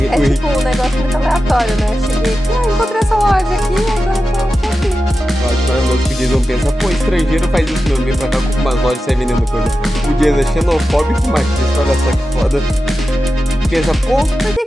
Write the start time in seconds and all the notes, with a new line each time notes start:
Already playing: F1 G#3 D#4 F4 G#4 A#4 C5 C#5 D#5 F5 G#5
0.08 C5
0.17 D#4, closed hi-hat
0.27 F5, kick
0.36 D#5, closed hi-hat
0.46 D#4
0.55 F1 G#3 D#4 F4 C5 D#5, closed hi-hat
0.58 closed hi-hat
0.61 D#4, closed hi-hat
0.74 snare, closed hi-hat
0.84 G#4, snare
0.93 C4 C5, closed hi-hat
1.03 G#4
1.12 D#5, closed hi-hat
1.22 F4
1.31 D#4, closed hi-hat
1.36 closed hi-hat
1.41 G#4
1.50 F1 G#3 D#4 F4 C5 D#5, kick, closed hi-hat, ride
1.60 C5, snare
1.69 D#4, snare, closed hi-hat
1.79 kick, snare
1.88 C4 C5 D#5, closed hi-hat
1.97 D#4
2.07 F1 G#3 D#4 F4 C5 D#5, closed hi-hat
2.10 closed hi-hat
2.13 D#4 D#5, closed hi-hat
2.26 snare, closed hi-hat
2.35 G#4
2.45 C5, closed hi-hat
2.55 G#4
2.64 D#5, closed hi-hat
2.73 F4
2.83 D#4, closed hi-hat
2.88 closed hi-hat
2.93 A#4
3.02 D#1 G#3 C#4 D#4 G#4 A#4 D#5 G#5, kick, closed hi-hat, ride
3.11 C#5
3.21 D#4, closed hi-hat
3.30 G#5, kick
3.40 D#5, closed hi-hat
3.49 D#4
3.58 D#1 G#3 C#4 D#4 G#4 A#4 C#5 G#5, closed hi-hat
3.62 closed hi-hat
3.65 D#4, closed hi-hat
3.77 D#4, snare, closed hi-hat
3.87 A#4, snare
3.96 F4 C#5 F5, closed hi-hat
4.06 A#4
4.15 D#5, closed hi-hat
4.25 G#4
4.34 D#4, closed hi-hat
4.39 closed hi-hat
4.44 A#4
4.53 C#2 G#3 C#4 F4 C5 F5, kick, closed hi-hat, ride
4.63 C#5, snare
4.72 F4, snare, closed hi-hat
4.82 G#5, kick, snare
4.91 F4 F5, closed hi-hat
5.01 F4
5.10 C2 C4 F4 G4 A#4 D#5 G5, kick, closed hi-hat
5.14 closed hi-hat
5.17 D#4 F4 D#5, closed hi-hat
5.29 snare, closed hi-hat
5.39 A#4
5.48 C2 C4 G4 A#4 C5 D#5 F5, closed hi-hat
5.58 A#4
5.67 D#5, closed hi-hat
5.77 C2 C4 G4 A#4 D#5 C6
5.86 D#4, closed hi-hat
5.91 closed hi-hat
5.96 A#4
6.05 F1 G#3 D#4 F4 C5 D#5, kick, closed hi-hat, crash, ride
6.15 C5
6.24 D#4, closed hi-hat
6.34 F5, kick
6.43 D#5, closed hi-hat
6.53 D#4
6.62 F1 G#3 D#4 F4 C5 D#5, kick, closed hi-hat
6.66 closed hi-hat
6.69 D#4, closed hi-hat
6.81 D#4, snare, closed hi-hat
6.91 G#4, snare
7.00 C4 C5, closed hi-hat
7.10 G#4
7.19 D#5, closed hi-hat
7.29 F4
7.38 D#4, closed hi-hat
7.43 closed hi-hat
7.48 G#4
7.57 F1 G#3 D#4 F4 C5 D#5, kick, closed hi-hat, ride
7.67 C5, snare
7.76 D#4, snare, closed hi-hat
7.86 F5, kick, snare
7.95 C4 C5 D#5, closed hi-hat
8.05 D#4
8.14 F1 G#3 D#4 F4 C5 D#5, kick, closed hi-hat
8.18 closed hi-hat
8.21 D#4 D#5, closed hi-hat
8.33 snare, closed hi-hat
8.43 G#4
8.52 C5, closed hi-hat
8.62 G#4
8.71 D#5, closed hi-hat
8.81 F4
8.90 D#4, closed hi-hat
8.95 closed hi-hat
9.00 A#4
9.09 D#1 G#3 C#4 D#4 G#4 A#4 D#5 G#5, kick, closed hi-hat, ride
9.19 C#5
9.28 D#4, closed hi-hat
9.38 G#5, kick
9.47 D#5, closed hi-hat
9.57 D#4
9.66 D#1 G#3 C#4 D#4 G#4 A#4 C#5 G#5, kick, closed hi-hat
9.69 closed hi-hat
9.72 D#4, closed hi-hat
9.85 D#4, snare, closed hi-hat
9.95 A#4, snare
10.04 F4 C#5 F5, closed hi-hat
10.14 A#4
10.23 D#5, closed hi-hat
10.33 G#4
10.42 D#4, closed hi-hat
10.47 closed hi-hat
10.52 A#4
10.61 C#2 G#3 C#4 F4 C5 F5, kick, closed hi-hat, ride
10.71 C#5, snare
10.80 F4, snare, closed hi-hat
10.90 G#5, kick, snare
10.99 A#4 F5 A#5, closed hi-hat
11.09 F4
11.18 C#2 G#3 C#4 F4 C5 F5, kick, closed hi-hat
11.21 closed hi-hat
11.24 F4 C#5 C#6, closed hi-hat
11.37 F4, snare, closed hi-hat
11.47 C5
11.56 C#2 G#3 C#4 F4 C5 C#5 D#5, closed hi-hat
11.66 F5
11.75 G#4, closed hi-hat
11.85 C#2 G#3 C#4 F4 C5 C#5 A#5
11.94 G#4, closed hi-hat
11.99 closed hi-hat
12.04 C#5
12.13 F1 G#3 D#4 F4 C5 D#5, kick, closed hi-hat, ride
12.23 C5
12.32 D#4, closed hi-hat
12.42 F5, kick
12.51 D#5, closed hi-hat
12.61 D#4
12.70 F1 G#3 D#4 F4 C5 D#5, kick, closed hi-hat
12.73 closed hi-hat
12.76 D#4, closed hi-hat
12.89 D#4, snare, closed hi-hat
12.99 G#4, snare
13.08 C4 C5, closed hi-hat
13.18 G#4
13.27 D#5, closed hi-hat
13.37 F4
13.46 D#4, closed hi-hat
13.51 closed hi-hat
13.56 G#4
13.65 F1 G#3 D#4 F4 C5 D#5, kick, closed hi-hat, ride
13.75 C5, snare
13.84 D#4, snare, closed hi-hat
13.94 F5, kick, snare
14.03 C4 C5 D#5, closed hi-hat
14.13 D#4
14.22 F1 G#3 D#4 F4 C5 D#5, kick, closed hi-hat
14.25 closed hi-hat
14.28 D#4 D#5, closed hi-hat
14.41 D#4, snare, closed hi-hat
14.51 G#4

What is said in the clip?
É tipo um negócio muito aleatório, né? Cheguei aqui, ah, encontrei essa loja aqui, agora eu tô, tô aqui. Eu acho maravilhoso que o Jason pensa, pô, estrangeiro faz isso mesmo, vem pra cá, compra umas lojas e sai vendendo coisa. O Jason é xenofóbico e machista, olha só que foda. Pensa, pô, Por que,